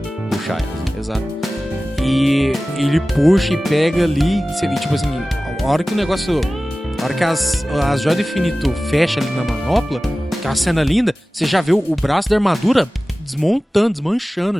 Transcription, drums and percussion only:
0.04 closed hi-hat medium
0.31 snare loud
0.31 clap loud
0.31 closed hi-hat medium
0.46 closed hi-hat medium
0.59 kick loud
0.59 open hi-hat medium
0.87 kick loud
0.87 closed hi-hat medium
1.15 kick medium
1.15 closed hi-hat medium
1.29 closed hi-hat soft
1.43 snare loud
1.43 clap medium
1.43 closed hi-hat loud
1.70 open hi-hat medium
1.98 kick loud
1.98 closed hi-hat medium
2.26 closed hi-hat medium
2.54 snare loud
2.54 clap medium
2.54 closed hi-hat medium
2.68 closed hi-hat medium
2.82 closed hi-hat medium
3.09 kick loud
3.09 closed hi-hat medium
3.37 kick medium
3.37 closed hi-hat medium
3.52 closed hi-hat soft
3.65 snare loud
3.65 clap medium
3.65 closed hi-hat medium
3.93 open hi-hat medium
4.21 kick loud
4.21 closed hi-hat medium
4.48 closed hi-hat medium
4.76 snare loud
4.76 clap medium
4.76 closed hi-hat medium
4.90 closed hi-hat soft
5.04 kick loud
5.04 closed hi-hat medium
5.31 kick loud
5.31 closed hi-hat medium
5.59 kick medium
5.59 closed hi-hat medium
5.73 closed hi-hat soft
5.87 snare loud
5.87 clap medium
5.87 closed hi-hat medium
6.15 open hi-hat medium
6.43 kick loud
6.43 closed hi-hat medium
6.71 closed hi-hat medium
6.98 snare loud
6.98 clap loud
6.98 closed hi-hat medium
7.13 closed hi-hat medium
7.26 closed hi-hat medium
7.54 kick loud
7.54 closed hi-hat medium
7.81 kick medium
7.81 closed hi-hat medium
7.96 closed hi-hat soft
8.09 snare loud
8.09 clap medium
8.09 closed hi-hat medium
8.37 open hi-hat medium
8.65 kick loud
8.65 closed hi-hat medium
8.93 closed hi-hat medium
9.20 snare loud
9.20 clap medium
9.20 closed hi-hat medium
9.49 kick loud
9.49 open hi-hat medium
9.76 kick loud
9.76 closed hi-hat medium
10.04 kick medium
10.04 closed hi-hat medium
10.32 snare loud
10.32 clap medium
10.32 closed hi-hat loud
10.59 open hi-hat medium
10.87 kick loud
10.87 closed hi-hat medium
11.15 closed hi-hat medium
11.43 snare loud
11.43 clap medium
11.43 closed hi-hat medium
11.71 closed hi-hat medium
11.85 closed hi-hat soft
11.98 kick loud
11.98 closed hi-hat medium
12.26 kick medium
12.26 closed hi-hat medium
12.54 snare loud
12.54 clap medium
12.54 closed hi-hat medium
12.82 closed hi-hat medium
12.96 kick medium
13.10 kick loud
13.10 closed hi-hat medium
13.37 closed hi-hat medium

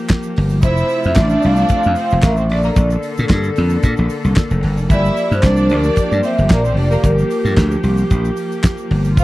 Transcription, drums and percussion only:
0.08 kick loud
0.08 snare loud
0.08 clap medium
0.08 closed hi-hat medium
0.08 shaker medium
0.23 shaker medium
0.36 open hi-hat medium
0.50 shaker soft
0.62 kick loud
0.62 closed hi-hat medium
0.62 shaker medium
0.77 shaker medium
0.89 open hi-hat medium
0.89 shaker medium
1.04 shaker medium
1.15 kick loud
1.15 snare loud
1.15 clap medium
1.15 closed hi-hat medium
1.15 shaker medium
1.29 shaker medium
1.42 open hi-hat medium
1.42 shaker medium
1.56 shaker medium
1.69 kick loud
1.69 closed hi-hat medium
1.69 shaker medium
1.83 shaker medium
1.95 open hi-hat medium
1.95 shaker medium
2.10 shaker medium
2.22 kick loud
2.22 snare loud
2.22 clap loud
2.22 closed hi-hat medium
2.22 shaker medium
2.37 shaker medium
2.50 open hi-hat medium
2.63 shaker soft
2.76 kick loud
2.76 closed hi-hat medium
2.76 shaker medium
2.90 shaker medium
3.03 open hi-hat medium
3.03 shaker medium
3.17 shaker medium
3.29 kick loud
3.29 snare loud
3.29 clap medium
3.29 closed hi-hat medium
3.29 shaker medium
3.44 shaker medium
3.56 open hi-hat medium
3.56 shaker medium
3.70 shaker medium
3.83 kick loud
3.83 closed hi-hat medium
3.83 shaker medium
3.97 shaker soft
4.09 open hi-hat medium
4.09 shaker medium
4.24 shaker medium
4.36 kick loud
4.36 snare loud
4.36 clap medium
4.36 closed hi-hat medium
4.36 shaker medium
4.50 shaker medium
4.63 open hi-hat medium
4.77 shaker soft
4.90 kick loud
4.90 closed hi-hat medium
4.90 shaker medium
5.05 shaker medium
5.17 open hi-hat medium
5.17 shaker medium
5.32 shaker medium
5.43 kick loud
5.43 snare loud
5.43 clap medium
5.43 closed hi-hat medium
5.43 shaker medium
5.57 shaker medium
5.69 open hi-hat medium
5.69 shaker soft
5.84 shaker medium
5.96 kick medium
5.96 closed hi-hat medium
5.96 shaker medium
6.12 shaker soft
6.23 open hi-hat medium
6.23 shaker medium
6.38 shaker soft
6.50 kick loud
6.50 snare loud
6.50 clap medium
6.50 closed hi-hat medium
6.50 shaker medium
6.65 shaker medium
6.77 open hi-hat medium
6.91 shaker medium
7.04 kick loud
7.04 closed hi-hat medium
7.04 shaker medium
7.19 shaker medium
7.30 open hi-hat medium
7.30 shaker medium
7.45 shaker medium
7.57 kick loud
7.57 snare loud
7.57 clap medium
7.57 closed hi-hat medium
7.57 shaker medium
7.71 shaker medium
7.84 open hi-hat medium
7.84 shaker medium
7.97 shaker medium
8.10 kick medium
8.10 closed hi-hat medium
8.10 shaker medium
8.25 shaker medium
8.36 open hi-hat medium
8.36 shaker medium
8.52 shaker soft
8.63 kick loud
8.63 snare loud
8.63 clap loud
8.63 closed hi-hat medium
8.63 shaker medium
8.78 shaker medium
8.91 open hi-hat medium
9.04 shaker soft
9.17 kick loud
9.17 closed hi-hat medium
9.17 shaker medium

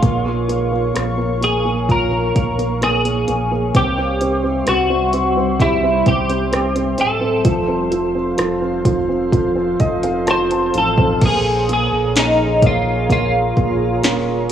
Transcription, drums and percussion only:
0.03 kick medium
0.03 closed hi-hat medium
0.50 closed hi-hat medium
0.96 cross-stick loud
0.96 closed hi-hat medium
1.43 closed hi-hat medium
1.89 kick medium
1.89 closed hi-hat medium
2.36 kick medium
2.36 closed hi-hat medium
2.59 closed hi-hat soft
2.82 cross-stick medium
2.82 closed hi-hat medium
3.05 closed hi-hat medium
3.28 closed hi-hat medium
3.74 kick loud
3.74 closed hi-hat medium
4.21 closed hi-hat medium
4.67 cross-stick loud
4.67 closed hi-hat medium
5.13 closed hi-hat medium
5.60 kick medium
5.60 closed hi-hat medium
6.06 kick medium
6.06 closed hi-hat medium
6.29 closed hi-hat soft
6.53 cross-stick loud
6.53 closed hi-hat medium
6.76 closed hi-hat medium
6.98 closed hi-hat medium
7.45 kick loud
7.45 closed hi-hat medium
7.91 closed hi-hat medium
8.38 cross-stick loud
8.38 closed hi-hat medium
8.85 kick medium
8.85 closed hi-hat medium
9.32 kick medium
9.32 closed hi-hat medium
9.80 kick medium
9.80 closed hi-hat medium
10.03 closed hi-hat medium
10.27 cross-stick loud
10.27 closed hi-hat medium
10.51 closed hi-hat medium
10.74 closed hi-hat medium
10.98 kick medium
11.22 kick loud
11.22 closed hi-hat medium
11.22 crash medium
11.69 closed hi-hat medium
12.16 snare loud
12.16 closed hi-hat medium
12.62 kick medium
12.62 closed hi-hat medium
13.10 kick medium
13.10 closed hi-hat medium
13.57 kick medium
13.57 closed hi-hat medium
14.03 snare loud
14.03 closed hi-hat medium

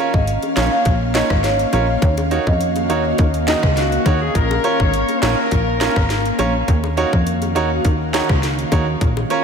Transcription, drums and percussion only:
0.14 kick medium
0.27 closed hi-hat medium
0.43 closed hi-hat medium
0.43 high bongo medium
0.57 snare loud
0.57 clap loud
0.57 closed hi-hat medium
0.85 kick medium
0.85 closed hi-hat medium
1.15 snare loud
1.15 clap loud
1.15 closed hi-hat medium
1.30 kick loud
1.30 cross-stick loud
1.44 snare medium
1.44 closed hi-hat medium
1.59 closed hi-hat medium
1.73 closed hi-hat medium
1.73 high bongo medium
1.73 low bongo medium
2.02 kick loud
2.02 closed hi-hat medium
2.17 closed hi-hat soft
2.17 high bongo medium
2.31 closed hi-hat medium
2.47 kick medium
2.61 closed hi-hat medium
2.76 closed hi-hat medium
2.76 high bongo medium
2.90 closed hi-hat medium
3.18 kick loud
3.18 closed hi-hat medium
3.34 closed hi-hat medium
3.48 snare loud
3.48 clap loud
3.48 closed hi-hat medium
3.63 kick loud
3.63 cross-stick loud
3.77 snare medium
3.77 closed hi-hat medium
3.92 closed hi-hat medium
4.06 kick loud
4.06 closed hi-hat medium
4.06 high bongo medium
4.06 low bongo medium
4.35 kick loud
4.35 closed hi-hat medium
4.51 high bongo medium
4.64 closed hi-hat medium
4.80 kick medium
4.94 closed hi-hat medium
5.09 closed hi-hat medium
5.09 high bongo medium
5.23 snare loud
5.23 clap medium
5.23 closed hi-hat medium
5.51 kick medium
5.51 closed hi-hat medium
5.81 snare loud
5.81 clap loud
5.81 closed hi-hat medium
5.96 kick loud
5.96 cross-stick loud
6.10 snare medium
6.10 closed hi-hat medium
6.25 closed hi-hat medium
6.39 closed hi-hat medium
6.39 high bongo medium
6.39 low bongo medium
6.68 kick loud
6.68 closed hi-hat medium
6.84 high bongo medium
6.97 closed hi-hat medium
7.13 kick medium
7.27 closed hi-hat medium
7.42 closed hi-hat medium
7.42 high bongo medium
7.56 closed hi-hat medium
7.85 kick medium
7.85 closed hi-hat medium
8.14 snare loud
8.14 clap loud
8.14 closed hi-hat medium
8.29 kick loud
8.29 cross-stick loud
8.43 snare medium
8.43 closed hi-hat medium
8.59 closed hi-hat medium
8.72 kick loud
8.72 closed hi-hat medium
8.72 high bongo medium
8.72 low bongo medium
9.01 kick loud
9.01 closed hi-hat medium
9.17 high bongo medium
9.30 closed hi-hat medium

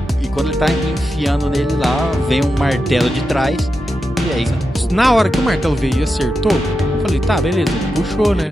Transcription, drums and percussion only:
0.09 kick loud
0.09 closed hi-hat medium
0.24 closed hi-hat soft
0.39 closed hi-hat medium
0.53 closed hi-hat soft
0.68 snare loud
0.68 closed hi-hat medium
0.82 closed hi-hat soft
0.97 kick medium
0.97 closed hi-hat medium
1.11 closed hi-hat soft
1.26 kick loud
1.26 closed hi-hat medium
1.40 closed hi-hat soft
1.55 closed hi-hat medium
1.70 closed hi-hat soft
1.84 snare loud
1.84 closed hi-hat medium
1.99 closed hi-hat soft
2.13 closed hi-hat soft
2.13 mid tom medium
2.42 kick loud
2.42 closed hi-hat medium
2.57 closed hi-hat soft
2.57 mid tom medium
2.71 closed hi-hat medium
2.86 closed hi-hat soft
3.01 snare loud
3.01 closed hi-hat medium
3.15 closed hi-hat soft
3.30 closed hi-hat medium
3.44 closed hi-hat soft
3.59 kick loud
3.59 closed hi-hat medium
3.73 closed hi-hat soft
3.88 closed hi-hat medium
4.03 closed hi-hat soft
4.17 snare loud
4.17 closed hi-hat medium
4.32 closed hi-hat soft
4.46 closed hi-hat soft
4.46 mid tom medium
4.61 closed hi-hat soft
4.75 kick loud
4.75 closed hi-hat medium
4.90 closed hi-hat soft
5.05 closed hi-hat medium
5.19 closed hi-hat soft
5.34 snare loud
5.34 closed hi-hat medium
5.48 closed hi-hat soft
5.63 kick medium
5.63 closed hi-hat medium
5.77 closed hi-hat soft
5.92 kick loud
5.92 closed hi-hat medium
6.06 closed hi-hat soft
6.21 closed hi-hat medium
6.36 closed hi-hat soft
6.50 snare loud
6.50 closed hi-hat medium
6.65 closed hi-hat soft
6.79 closed hi-hat soft
6.79 mid tom medium
7.08 kick loud
7.08 closed hi-hat medium
7.23 closed hi-hat soft
7.23 mid tom medium
7.38 closed hi-hat medium
7.52 closed hi-hat soft
7.67 snare loud
7.67 closed hi-hat medium
7.81 closed hi-hat soft
7.96 closed hi-hat medium
8.10 closed hi-hat soft
8.25 kick loud
8.25 closed hi-hat medium
8.40 closed hi-hat soft

